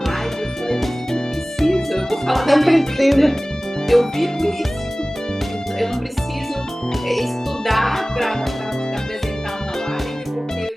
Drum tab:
CC |x-----|------|------|------|
HH |-xxxxx|xxxxxx|xxxxxx|xxxxxx|
SD |---o--|---o--|---o--|---o--|
BD |o--o--|o--o--|o--o--|o--o--|

CC |------|------|------|
HH |xxxxxx|xxxxxx|xxxxxx|
SD |---o--|---o--|---o--|
BD |o--o--|o--o--|o--o--|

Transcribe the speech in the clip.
live? Eu falei, mas eu não preciso, eu vou falar da minha vida. Eu vivo isso. Eu não preciso é, estudar para apresentar uma live, porque eu